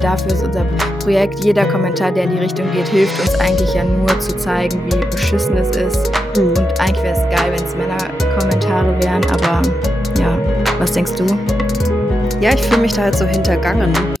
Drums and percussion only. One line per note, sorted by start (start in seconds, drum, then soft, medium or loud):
0.19 closed hi-hat medium
0.29 closed hi-hat medium
0.80 clap loud
0.80 closed hi-hat medium
1.01 closed hi-hat medium
1.42 closed hi-hat medium
3.27 closed hi-hat medium
3.27 crash loud
3.47 closed hi-hat medium
3.58 closed hi-hat medium
4.09 clap loud
4.09 closed hi-hat medium
4.29 closed hi-hat medium
4.71 closed hi-hat medium
4.91 closed hi-hat medium
5.02 cross-stick medium
5.12 closed hi-hat medium
5.17 closed hi-hat medium
5.23 closed hi-hat medium
5.27 closed hi-hat medium
5.73 closed hi-hat medium
5.94 closed hi-hat medium
6.05 closed hi-hat medium
6.14 clap loud
6.35 closed hi-hat medium
6.56 closed hi-hat medium
6.76 closed hi-hat medium
6.87 closed hi-hat medium
7.37 clap loud
7.37 closed hi-hat medium
7.58 closed hi-hat medium
7.99 closed hi-hat medium
8.20 closed hi-hat medium
8.40 closed hi-hat medium
8.51 closed hi-hat medium
9.02 closed hi-hat medium
9.23 cross-stick loud
9.23 closed hi-hat medium
9.28 closed hi-hat medium
9.34 closed hi-hat medium
9.38 closed hi-hat soft
9.43 clap loud
9.64 closed hi-hat medium
9.84 closed hi-hat medium
10.05 closed hi-hat medium
10.16 closed hi-hat medium
10.66 clap loud
10.66 closed hi-hat medium
10.87 closed hi-hat medium
11.28 closed hi-hat medium
11.49 closed hi-hat medium
11.60 cross-stick medium
11.69 closed hi-hat medium
11.75 closed hi-hat medium
11.80 closed hi-hat medium
11.85 closed hi-hat medium
12.31 closed hi-hat medium
12.51 closed hi-hat medium
12.63 closed hi-hat loud
12.72 clap loud
12.93 closed hi-hat medium
13.13 closed hi-hat medium
13.34 closed hi-hat medium
13.45 closed hi-hat medium
13.95 clap loud
13.95 closed hi-hat medium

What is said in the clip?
dafür ist unser Projekt. Jeder Kommentar, der in die Richtung geht, hilft uns eigentlich ja nur zu zeigen, wie beschissen es ist. Mhm. Und eigentlich wäre es geil, wenn es Männerkommentare wären. Aber ja, was denkst du? Ja, ich fühle mich da halt so hintergangen.